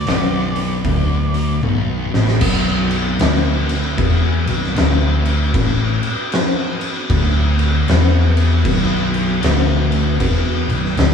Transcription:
Already playing: B3 F#4 B4 D5
0.04 B0 B1, open hi-hat
0.09 snare
0.56 open hi-hat
0.83 D1 D2, kick, open hi-hat
1.34 open hi-hat
1.61 B0 B1, high tom
2.11 A1 A2, snare
2.28 snare
2.40 B0 B1 B3 F#4 B4, kick, crash
2.91 crash
3.19 D1 D2, snare, crash
3.69 crash
3.97 E1 E2, kick, crash
4.46 B0 B1, crash
4.63 snare
4.75 D1 D2, snare, crash
5.25 crash
5.54 A1 A2, kick, crash
6.03 crash
6.32 snare, crash
6.81 crash
7.10 D1 D2, kick, crash
7.59 crash
7.88 E1 E2, snare, crash
8.37 crash
8.65 B0 B1, kick, crash
9.14 crash
9.42 D1 D2, snare, crash
9.92 crash
10.20 E1 E2, kick, crash
10.69 B0 B1, crash
10.85 snare
10.97 D1 D2, snare, crash

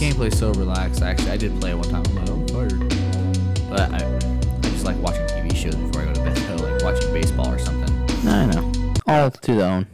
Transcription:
Already playing: B3 F#4
0.11 F#1, open hi-hat
0.32 B1, kick, closed hi-hat
0.54 closed hi-hat
0.75 closed hi-hat
0.97 kick, closed hi-hat
1.19 F#1, snare, closed hi-hat
1.40 closed hi-hat
1.62 closed hi-hat
1.83 open hi-hat
2.05 kick, closed hi-hat
2.17 cross-stick
2.27 closed hi-hat
2.48 B1, closed hi-hat
2.70 closed hi-hat
2.81 cross-stick
2.91 F#2, snare, closed hi-hat
3.13 closed hi-hat
3.34 closed hi-hat
3.56 kick, open hi-hat
3.77 B1 A#5, kick, closed hi-hat
3.99 D5, closed hi-hat
4.11 D5
4.21 closed hi-hat
4.42 kick, closed hi-hat
4.64 F#1, snare, closed hi-hat
4.85 closed hi-hat
5.07 D5, closed hi-hat
5.28 open hi-hat
5.50 kick, closed hi-hat
5.72 closed hi-hat
5.93 B1, closed hi-hat
6.15 D5, closed hi-hat
6.27 cross-stick
6.36 snare, closed hi-hat
6.58 B1 B4, closed hi-hat
6.79 closed hi-hat
7.01 F#1, open hi-hat
7.23 B1, kick, closed hi-hat
7.44 closed hi-hat
7.66 closed hi-hat
7.87 kick, closed hi-hat
8.09 F#1, snare, closed hi-hat
8.31 closed hi-hat
8.52 closed hi-hat
8.74 open hi-hat
8.95 kick, closed hi-hat

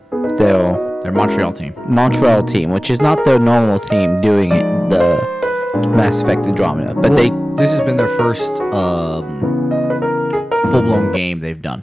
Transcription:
0.12 B3 G#4
0.24 D#4 B4
0.43 E4 C#5
0.73 F#4 D#5
1.15 G#3 C#4 E4 F#4 A#4
2.08 B2 A#3 D#4
3.00 G#4
3.18 A#4
3.90 D#5
4.51 F3 G#3 D#4 D5
5.00 C5
5.43 B4
5.74 A#2 G#3 D4
5.93 A#4
6.04 G#4
6.24 F#4
6.36 G#4
6.96 D#3 F#3 C#4
7.58 D#5
7.79 C#5
7.99 B4
8.19 A#4
8.39 G#4
8.60 F#4
9.41 C#3 E3 B3
9.71 D#5
9.90 B4
10.02 A#4
10.33 G#4
10.51 A#4
10.63 F#2 E3 A#3
10.94 B4

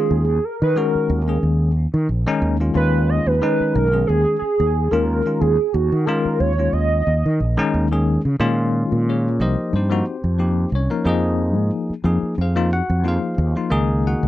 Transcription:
Already playing: D#3 G#3 C#4 F4 G#4
0.11 D#2
0.28 C#4 F4
0.44 A#4
0.62 D#3 B4
0.76 D#3 G#3 C#4 F#4 A#4
0.95 muted fretless electric bass stroke
1.10 D#2
1.27 D#3 G#3 C#4 G#4
1.43 D#2
1.77 C#4 D#4
1.94 D#3
2.09 A#1
2.26 D#3 G#3 C#4 D#4
2.42 D#2
2.60 D#3 G#3 C#4 F4
2.74 D#2 D#3 G#3 C#4 F4 B4
3.09 D#5
3.26 D#2 B4
3.41 D#3 G#3 C#4 D#4
3.60 muted fretless electric bass stroke
3.74 B1 A#4
3.92 D#3 G#3 C#4 G#4
4.07 D#2 G#4
4.39 C#4 G#4, muted fretless electric bass stroke
4.60 D#2
4.91 D#2 D#3 G#3 C#4 F4 A#4
5.25 D#3 G#3 C#4 F4
5.40 D#2 G#4
5.59 C#4 F4
5.73 D#2 F#4
5.92 D#3
6.05 D#3 G#3 C#4 F4 A#4
6.25 muted fretless electric bass stroke
6.39 D#2 C#5
6.58 D#3 G#3 C#4 F4
6.73 D#2 D#5
7.07 D#2 C#4 F4
7.26 D#3
7.40 A#1
7.57 D#3 G#3 C#4 D#4
7.74 D#2
7.91 D#3 G#3 C#4 G#4
8.25 C#3 C#4 F4
8.40 A#2 D#3 G#3 C#4 F4
8.92 A#2
9.09 C#4 G#4 A#4 C#5
9.40 C2 F3 A#3 D#4 G4 A#4 C5 D#5
9.73 G2 C4 D#4 G4 C5
9.90 F3 A#3 D#4 F#4
10.06 D#4 F#4
10.24 F2
10.38 F3 A#3 D#4 G4
10.72 C2 D#4 A#4 C#5
10.76 C#4
10.90 F3 A#3 D#4 A#4
11.04 F2 F3 A#3 D#4 G#4
11.09 C5 D#5
11.56 G#2
11.90 muted fretless electric bass stroke
12.04 F2 F3 A#3 D#4 G#4
12.23 muted fretless electric bass stroke
12.38 F2 D#4 F4 C5 F5
12.42 G#4
12.56 F3 A#3 D#4 F4
12.71 D#4 F#4 G#4 F#5
12.90 F2
13.04 F3 A#3 D#4 F4
13.08 F4 G#4 C5 F5
13.37 D#2 D#4 A#4
13.55 F3 A#3 D#4 F4, muted fretless electric bass stroke
13.70 C#2 D#3 A#3 D#4 G#4
14.07 F#4 F#5
14.23 C#2

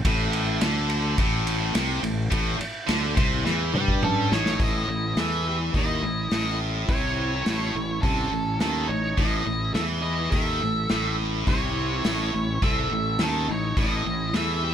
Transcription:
0.05 A1 A2, kick, ride
0.33 ride
0.61 D2 D3, snare, ride
0.90 ride
1.18 A1 A2, kick, ride
1.47 ride
1.75 C2 C3, snare, ride
2.03 A1 A2, ride
2.31 A1 A2, kick, ride
2.59 muted distorted electric guitar stroke, muted fingered electric bass stroke, ride
2.87 D2 D3, snare, ride
3.16 C2 C3, kick, ride
3.45 E2 E3, snare
3.74 G2 G3, mid tom
3.88 kick
4.03 C#4 A4, mid tom
4.31 A1 A2 D#4 C#5, snare
4.46 snare
4.60 A1 A2 E4 D#5, kick, open hi-hat
4.88 A1 A2
5.16 E2 E3 A4 E5, snare, open hi-hat
5.48 G4 E5
5.74 D#2 D#3 E4 D#5, kick, open hi-hat
6.03 A1 A2
6.31 A1 A2, snare, open hi-hat
6.89 C2 C3 E4 C#5, kick, open hi-hat
7.46 A1 A2, snare, open hi-hat
7.75 A1 A2
8.02 C2 C3 C#4 A4, kick, open hi-hat
8.32 A1 A2
8.60 D#2 D#3 C#4 A4, snare, open hi-hat
8.88 A1 A2 D#4 C#5
9.17 A1 A2 E4 D#5, kick, open hi-hat
9.47 A1 A2
9.74 E2 E3 A4 E5, snare, open hi-hat
10.02 E4 D#5
10.30 D#2 D#3 A4 E5, kick, open hi-hat
10.62 A1 A2
10.89 A1 A2, snare, open hi-hat
11.47 C2 C3 E4 C#5, kick, open hi-hat
12.04 A1 A2, snare, open hi-hat
12.34 A1 A2
12.62 C2 C3 A4 E5, kick, open hi-hat
12.92 A1 A2
13.19 D#2 D#3 C#4, snare, open hi-hat
13.23 A4
13.49 A1 A2 D#4 C#5
13.77 A1 A2 E4 D#5, kick, open hi-hat
14.06 A1 A2
14.34 E2 E3 A4 E5, snare, open hi-hat
14.64 G4 E5

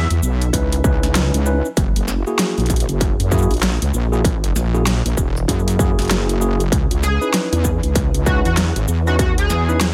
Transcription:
0.10 E2, closed hi-hat, shaker
0.22 B1, shaker
0.42 closed hi-hat, shaker
0.53 C#2 C#4 D#4 E4 B4, kick, closed hi-hat, shaker
0.72 closed hi-hat, shaker
0.84 C#2 C#4 D#4 E4 B4, kick, shaker
1.03 snare, closed hi-hat, shaker
1.15 snare, closed hi-hat, shaker
1.34 C#2, closed hi-hat, shaker
1.46 C#4 D#4 E4 B4, shaker
1.65 shaker
1.77 F#1, kick, closed hi-hat, shaker
1.96 F#1, closed hi-hat, shaker
2.08 snare, shaker
2.27 A#3 E4 F#4 G#4, shaker
2.39 snare, closed hi-hat, shaker
2.58 A#1, closed hi-hat, shaker
2.60 closed hi-hat
2.66 kick, closed hi-hat
2.70 closed hi-hat, shaker
2.76 closed hi-hat
2.80 closed hi-hat
2.89 F#1, closed hi-hat, shaker
3.01 kick, closed hi-hat, shaker
3.20 F#2, closed hi-hat, shaker
3.31 A#3 E4 F#4 G#4, kick, shaker
3.38 shaker
3.42 shaker
3.51 A#1, closed hi-hat, shaker
3.54 closed hi-hat
3.57 closed hi-hat
3.60 snare, closed hi-hat
3.63 closed hi-hat, shaker
3.68 closed hi-hat
3.72 closed hi-hat
3.77 closed hi-hat
3.82 C#2, closed hi-hat, shaker
3.94 A#1, shaker
4.12 A#3 E4 F#4 G#4, shaker
4.25 kick, closed hi-hat, shaker
4.44 closed hi-hat
4.55 A#1, snare, shaker
4.74 A#3 E4 F#4 G#4, shaker
4.87 snare, closed hi-hat, shaker
5.05 A#1, closed hi-hat, shaker
5.17 E1, kick, shaker
5.37 shaker
5.48 F#2 A#3 E4 F#4 G#4, kick, closed hi-hat, shaker
5.59 shaker
5.68 closed hi-hat, shaker
5.79 A#3 E4 F#4 G#4, kick, shaker
5.98 F#1, snare, closed hi-hat, shaker
6.02 closed hi-hat
6.05 closed hi-hat
6.08 snare, closed hi-hat
6.11 closed hi-hat, shaker
6.29 closed hi-hat, shaker
6.41 A#3 E4 F#4 G#4, shaker
6.60 closed hi-hat, shaker
6.72 C#2, kick, closed hi-hat, shaker
6.91 C#2, closed hi-hat, shaker
7.03 G#4, snare, shaker
7.21 C#4 D#4 E4 B4, shaker
7.34 snare, closed hi-hat, shaker
7.52 E2, closed hi-hat, shaker
7.64 kick, shaker
7.83 C#2, closed hi-hat, shaker
7.95 kick, closed hi-hat, shaker
8.14 C#2, closed hi-hat, shaker
8.26 C#4 D#4 E4 F#4 B4, kick, shaker
8.45 E2 F#4, closed hi-hat, shaker
8.57 snare, closed hi-hat, shaker
8.76 G#1, closed hi-hat, shaker
8.88 E2, shaker
9.07 C#4 D#4 E4 F#4 B4, shaker
9.19 F#4, kick, closed hi-hat, shaker
9.31 D#2
9.38 G#4, closed hi-hat, shaker
9.50 E2, snare, shaker
9.69 C#4 D#4 E4 B4, shaker
9.81 snare, closed hi-hat, shaker

